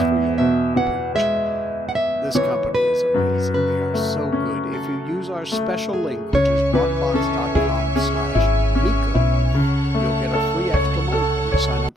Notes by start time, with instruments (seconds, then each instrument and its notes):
Already playing: grand piano E2, nylon-string guitar E5
0.38 grand piano B2, nylon-string guitar E5
0.76 grand piano E3, nylon-string guitar F#5
1.15 grand piano G#3, nylon-string guitar E5
1.89 nylon-string guitar F#5
1.95 nylon-string guitar E5
2.35 grand piano E3, nylon-string guitar C#5
2.75 nylon-string guitar B4
3.14 grand piano F#2
3.54 grand piano C#3, nylon-string guitar B4
3.94 grand piano A3
4.32 grand piano C#4
4.73 nylon-string guitar A4
5.52 grand piano A3
5.93 nylon-string guitar G#4
6.32 fretless electric bass C#2, grand piano C#3, string section C#5 E5 G#5 C#6, nylon-string guitar C#5
6.73 grand piano E3, nylon-string guitar B4
7.14 grand piano C#4, nylon-string guitar A4
7.55 fretless electric bass C#2, grand piano E4, nylon-string guitar G#4
7.96 grand piano C#4, nylon-string guitar G#4
8.35 fretless electric bass G#1, grand piano E4
8.75 grand piano C#4
9.14 fretless electric bass B1, grand piano E4
9.54 fretless electric bass C#2, grand piano C#3, string section A4 F#5
9.95 grand piano A3
10.33 grand piano A4
10.73 fretless electric bass C#2, grand piano C#5
11.12 grand piano A4
11.52 fretless electric bass C#2, grand piano C#5